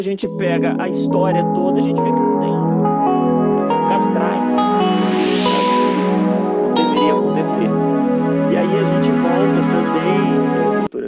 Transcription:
0.24 analog synth pad E3 G#3 B3 C#4 G#4, clean electric guitar B4
1.11 clean electric guitar A#4
1.32 clean electric guitar G#4
1.98 clean electric guitar A#4
2.85 clean electric guitar G#4
3.07 clean electric guitar F#4
3.70 analog synth pad F#3 D#4, clean electric guitar A#4, noise sweep
4.58 clean electric guitar G#4
4.80 clean electric guitar F#4
5.46 clean electric guitar B4
6.76 clean electric guitar A#4
6.97 clean electric guitar B4
7.19 analog synth pad E3 G#3 B3 C#4 G#4
10.67 analog synth pad F#3 B3 D#4

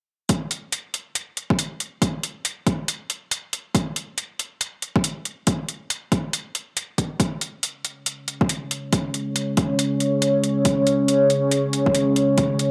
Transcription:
0.29 kick, closed hi-hat
0.51 closed hi-hat
0.72 closed hi-hat
0.94 closed hi-hat
1.15 closed hi-hat
1.37 closed hi-hat
1.50 kick
1.59 closed hi-hat
1.80 closed hi-hat
2.02 kick, closed hi-hat
2.23 closed hi-hat
2.45 closed hi-hat
2.67 kick, closed hi-hat
2.88 closed hi-hat
3.10 closed hi-hat
3.31 closed hi-hat
3.53 closed hi-hat
3.75 kick, closed hi-hat
3.96 closed hi-hat
4.18 closed hi-hat
4.39 closed hi-hat
4.61 closed hi-hat
4.82 closed hi-hat
4.96 kick
5.04 closed hi-hat
5.25 closed hi-hat
5.47 kick, closed hi-hat
5.69 closed hi-hat
5.90 closed hi-hat
6.12 kick, closed hi-hat
6.33 closed hi-hat
6.55 closed hi-hat
6.77 closed hi-hat
6.98 kick, closed hi-hat
7.20 ambient pad C#4 G#4 C#5, kick, closed hi-hat
7.41 closed hi-hat
7.63 closed hi-hat
7.85 closed hi-hat
8.06 closed hi-hat
8.28 closed hi-hat
8.41 kick
8.49 closed hi-hat
8.71 closed hi-hat
8.93 kick, closed hi-hat
9.14 closed hi-hat
9.36 closed hi-hat
9.57 kick, closed hi-hat
9.79 closed hi-hat
10.00 closed hi-hat
10.22 closed hi-hat
10.44 closed hi-hat
10.65 kick, closed hi-hat
10.87 closed hi-hat
11.08 closed hi-hat
11.30 closed hi-hat
11.51 closed hi-hat
11.73 closed hi-hat
11.86 kick
11.95 closed hi-hat
12.16 closed hi-hat
12.38 kick, closed hi-hat
12.59 closed hi-hat

